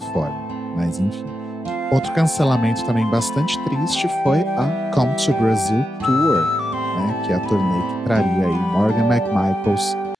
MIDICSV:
0, 0, Header, 1, 4, 480
1, 0, Start_track
1, 0, Key_signature, 0, "minor"
1, 0, Tempo, 755668
1, 1056, Time_signature, 3, 2, 24, 8
1, 2021, Tempo, 713436
1, 5861, Tempo, 773196
1, 6642, End_track
2, 0, Start_track
2, 0, Title_t, "Flute"
2, 0, Program_c, 0, 73
2, 0, Note_on_c, 0, 81, 69
2, 548, Note_off_c, 0, 81, 0
2, 1049, Note_on_c, 0, 77, 74
2, 1299, Note_on_c, 0, 79, 70
2, 1309, Note_off_c, 0, 77, 0
2, 1552, Note_on_c, 0, 81, 76
2, 1561, Note_off_c, 0, 79, 0
2, 1915, Note_on_c, 0, 84, 77
2, 1925, Note_off_c, 0, 81, 0
2, 2032, Note_on_c, 0, 83, 79
2, 2042, Note_off_c, 0, 84, 0
2, 2409, Note_on_c, 0, 81, 77
2, 2419, Note_off_c, 0, 83, 0
2, 2520, Note_off_c, 0, 81, 0
2, 2535, Note_on_c, 0, 79, 88
2, 2856, Note_off_c, 0, 79, 0
2, 2878, Note_on_c, 0, 79, 75
2, 3002, Note_on_c, 0, 76, 78
2, 3013, Note_off_c, 0, 79, 0
2, 3230, Note_off_c, 0, 76, 0
2, 3237, Note_on_c, 0, 76, 76
2, 3457, Note_on_c, 0, 79, 89
2, 3467, Note_off_c, 0, 76, 0
2, 3807, Note_off_c, 0, 79, 0
2, 3937, Note_on_c, 0, 88, 106
2, 4315, Note_on_c, 0, 86, 88
2, 4326, Note_off_c, 0, 88, 0
2, 4409, Note_on_c, 0, 84, 95
2, 4419, Note_off_c, 0, 86, 0
2, 4587, Note_on_c, 0, 83, 63
2, 4597, Note_off_c, 0, 84, 0
2, 4655, Note_on_c, 0, 81, 83
2, 4666, Note_off_c, 0, 83, 0
2, 4899, Note_on_c, 0, 83, 90
2, 4909, Note_off_c, 0, 81, 0
2, 5236, Note_off_c, 0, 83, 0
2, 5386, Note_on_c, 0, 79, 81
2, 5553, Note_off_c, 0, 79, 0
2, 5557, Note_on_c, 0, 84, 64
2, 5630, Note_on_c, 0, 83, 82
2, 5640, Note_off_c, 0, 84, 0
2, 5868, Note_on_c, 0, 81, 79
2, 5877, Note_off_c, 0, 83, 0
2, 6099, Note_on_c, 0, 79, 75
2, 6108, Note_off_c, 0, 81, 0
2, 6339, Note_off_c, 0, 79, 0
2, 6345, Note_on_c, 0, 79, 77
2, 6642, Note_off_c, 0, 79, 0
2, 6642, End_track
3, 0, Start_track
3, 0, Title_t, "Harmonium"
3, 0, Program_c, 1, 20
3, 0, Note_on_c, 1, 52, 49
3, 0, Note_on_c, 1, 60, 44
3, 0, Note_on_c, 1, 69, 54
3, 1025, Note_off_c, 1, 69, 0
3, 1041, Note_off_c, 1, 60, 0
3, 1043, Note_off_c, 1, 52, 0
3, 1048, Note_on_c, 1, 53, 53
3, 1050, Note_on_c, 1, 69, 61
3, 1051, Note_on_c, 1, 60, 52
3, 2492, Note_off_c, 1, 53, 0
3, 2493, Note_off_c, 1, 60, 0
3, 2493, Note_off_c, 1, 69, 0
3, 2497, Note_on_c, 1, 67, 66
3, 2498, Note_on_c, 1, 55, 54
3, 2503, Note_on_c, 1, 52, 60
3, 3903, Note_off_c, 1, 67, 0
3, 3906, Note_off_c, 1, 52, 0
3, 3916, Note_on_c, 1, 69, 75
3, 3917, Note_on_c, 1, 48, 68
3, 5356, Note_off_c, 1, 48, 0
3, 5356, Note_off_c, 1, 69, 0
3, 5369, Note_on_c, 1, 50, 65
3, 5372, Note_on_c, 1, 67, 71
3, 6642, Note_off_c, 1, 50, 0
3, 6642, Note_off_c, 1, 55, 0
3, 6642, Note_off_c, 1, 67, 0
3, 6642, End_track
4, 0, Start_track
4, 0, Title_t, "Steel-string acoustic guitar"
4, 0, Program_c, 2, 25
4, 0, Note_on_c, 2, 45, 54
4, 0, Note_on_c, 2, 60, 38
4, 85, Note_on_c, 2, 57, 39
4, 312, Note_off_c, 2, 60, 0
4, 314, Note_on_c, 2, 60, 38
4, 554, Note_off_c, 2, 57, 0
4, 557, Note_on_c, 2, 57, 34
4, 806, Note_off_c, 2, 60, 0
4, 808, Note_on_c, 2, 60, 31
4, 1050, Note_on_c, 2, 53, 64
4, 1057, Note_off_c, 2, 45, 0
4, 1288, Note_off_c, 2, 60, 0
4, 1290, Note_off_c, 2, 57, 0
4, 1290, Note_on_c, 2, 57, 48
4, 1532, Note_on_c, 2, 60, 53
4, 1768, Note_on_c, 2, 65, 53
4, 2007, Note_off_c, 2, 57, 0
4, 2015, Note_on_c, 2, 57, 53
4, 2250, Note_off_c, 2, 60, 0
4, 2258, Note_on_c, 2, 60, 50
4, 2499, Note_off_c, 2, 53, 0
4, 2502, Note_on_c, 2, 52, 65
4, 2551, Note_off_c, 2, 65, 0
4, 2553, Note_off_c, 2, 60, 0
4, 2556, Note_off_c, 2, 57, 0
4, 2744, Note_on_c, 2, 55, 51
4, 2983, Note_on_c, 2, 59, 58
4, 3211, Note_on_c, 2, 67, 62
4, 3432, Note_off_c, 2, 55, 0
4, 3440, Note_on_c, 2, 55, 55
4, 3679, Note_off_c, 2, 59, 0
4, 3682, Note_on_c, 2, 59, 53
4, 3917, Note_on_c, 2, 45, 71
4, 3965, Note_off_c, 2, 55, 0
4, 3967, Note_off_c, 2, 67, 0
4, 4151, Note_off_c, 2, 59, 0
4, 4151, Note_on_c, 2, 59, 58
4, 4403, Note_on_c, 2, 60, 60
4, 4646, Note_on_c, 2, 64, 60
4, 4857, Note_off_c, 2, 52, 0
4, 4878, Note_off_c, 2, 59, 0
4, 4880, Note_on_c, 2, 59, 56
4, 5123, Note_off_c, 2, 60, 0
4, 5131, Note_on_c, 2, 60, 50
4, 5366, Note_on_c, 2, 55, 72
4, 5371, Note_off_c, 2, 45, 0
4, 5420, Note_off_c, 2, 60, 0
4, 5421, Note_off_c, 2, 64, 0
4, 5610, Note_off_c, 2, 59, 0
4, 5613, Note_on_c, 2, 59, 52
4, 5859, Note_on_c, 2, 62, 54
4, 6087, Note_on_c, 2, 67, 54
4, 6319, Note_off_c, 2, 59, 0
4, 6327, Note_on_c, 2, 59, 50
4, 6572, Note_off_c, 2, 62, 0
4, 6579, Note_on_c, 2, 62, 42
4, 6642, Note_off_c, 2, 55, 0
4, 6642, Note_off_c, 2, 59, 0
4, 6642, Note_off_c, 2, 62, 0
4, 6642, Note_off_c, 2, 67, 0
4, 6642, End_track
0, 0, End_of_file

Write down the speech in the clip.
forma, mas enfim. Outro cancelamento também bastante triste foi a Come to Brazil Tour, né? Que é a turnê que traria aí Morgan McMichaels,